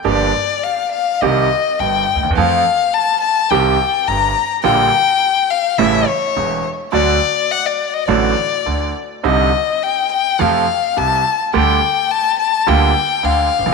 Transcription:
<<
  \new Staff \with { instrumentName = "Violin" } { \time 4/4 \key g \minor \tempo 4 = 105 d''4 f''8 f''8 ees''4 g''8. r16 | f''4 a''8 a''8 g''4 bes''8. r16 | g''4. f''8 e''8 cis''4 r8 | d''4 fis''16 d''8 ees''16 d''4. r8 |
ees''4 g''8 g''8 f''4 a''8. r16 | g''4 a''8 a''8 g''4 f''4 | }
  \new Staff \with { instrumentName = "Grand piano" } { \clef bass \time 4/4 \key g \minor <g,, g, f bes d' g'>8 r4. <c, c ees g c' g'>8 r8 <g,, g,>8 r32 d,32 ees,32 e,32 | <f, f a c' a'>8 r4. <c, c ees g c' g'>8 r8 <g,, g,>8 r8 | <bes,, bes, d g bes f'>8 r4. <a,, a, cis g a e'>8 r8 <e,, e,>8 r8 | <d, d fis a fis'>8 r4. <a,, a, d fis a fis'>8 r8 <d, d>8 r8 |
<c, c d g c' ees'>8 r4. <f, c f a f'>8 r8 <c, c>8 r8 | <d, d g a g'>8 r4. <d, d g bes f'>8 r8 <d, d>8 r32 a,,32 bes,,32 r32 | }
  \new Staff \with { instrumentName = "Upright bass" } { \clef bass \time 4/4 \key g \minor g,,16. r4. r32 c,16. r8 r32 g,,16. r16 d,32 ees,32 e,32 | f,16. r4. r32 c,16. r8 r32 g,,16. r8 r32 | bes,,16. r4. r32 a,,16. r8 r32 e,,16. r8 r32 | d,16. r4. r32 a,,16. r8 r32 d,16. r8 r32 |
c,16. r4. r32 f,16. r8 r32 c,16. r8 r32 | d,16. r4. r32 d,16. r8 r32 d,16. r16 a,,32 bes,,32 r32 | }
>>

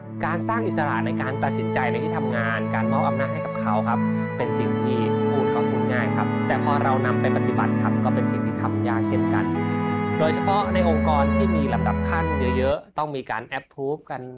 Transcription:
<<
  \new Staff \with { instrumentName = "Cello" } { \time 4/4 \key a \major \tempo 4 = 57 e'4 a'4 cis''4. b'8 | a'4. gis'8 fis'4. r8 | e'4 gis'4 cis''4 b'4 | }
  \new Staff \with { instrumentName = "Cello" } { \time 4/4 \key a \major r8 a4 a4 a4 a8 | b8 b4 b4 b4 b8 | r8 b4 b8 a8 a8 gis8 gis8 | }
  \new Staff \with { instrumentName = "Cello" } { \clef bass \time 4/4 \key a \major r8 e4 e4 e4 e8 | d8 d4 d4 d4 d8 | r8 e4 e8 e8 e8 e8 e8 | }
  \new Staff \with { instrumentName = "Cello" } { \clef bass \time 4/4 \key a \major a,4 a,4 a,4 a,4 | a,4 a,4 a,4 a,4 | gis,4 gis,4 e,4 e,4 | }
>>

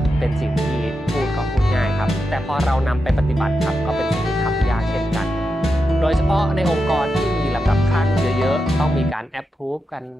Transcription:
<<
  \new Staff \with { instrumentName = "Five-string banjo" } { \time 3/4 \key d \major \tempo 4 = 118 r2. | r2. | r2. | r2. |
fis'8 d''8 fis'8 e''8 fis'4 | g8 b'8 e'8 e''8 g'4 | }
  \new Staff \with { instrumentName = "Fiddle" } { \time 3/4 \key d \major r4 d'4 fis'16 g'8. | fis'16 e'8. d'4. r8 | r4 d'8 e'8 fis'16 g'8. | fis'16 e'8. cis'4. r8 |
r4 a'4 fis'4 | g'8 g'8 fis'4 e'8. r16 | }
  \new Staff \with { instrumentName = "Steel-string acoustic guitar" } { \time 3/4 \key d \major r2. | r2. | r2. | r2. |
<d fis a d' e'>4 <fis a d' e'>8 <a d' e'>8 <fis a d' e'>8 <a d' e'>8 | <g, d e g b e'>4 <e g b e'>8 <e g b e'>8 <e g b e'>8 <e g b e'>8 | }
  \new Staff \with { instrumentName = "Steel-string acoustic guitar" } { \clef bass \time 3/4 \key d \major << { r8 e'8 a'2 | r8 b8 g'2 | r8 e'8 a'2 | r8 cis'8 e'4 b8 e'8~ |
e'2. | r2. | } \\ { d,4. d8 e,8 fis,8 | g,2 fis,8 e,8 | d,4. d8 fis,8 g,8 | a,4. e4. |
r2. | r2. | } >> }
  \new Staff \with { instrumentName = "Picked electric bass" } { \clef bass \time 3/4 \key d \major d,2 a,,4 | g,,2 cis,4 | d,2 a,,4 | a,,2 cis,4 |
d,2 a,,4 | g,,2 d,4 | }
  \new DrumStaff \with { instrumentName = "Drums" } \drummode { \time 3/4 <cymc bd>4 <cymr sn>4 <cymr sn>8 cymr8 | <bd cymr>4 <cymr sn>4 <cymr sn>8 cymr8 | <bd cymr>4 <cymr sn>4 <cymr sn>8 cymr8 | <bd cymr>4 <cymr sn>4 <cymr sn>8 cymr8 |
<bd cymr>4 <cymr sn>4 <cymr sn>8 cymr8 | <bd cymr>4 <cymr sn>4 <cymr sn>8 cymr8 | }
>>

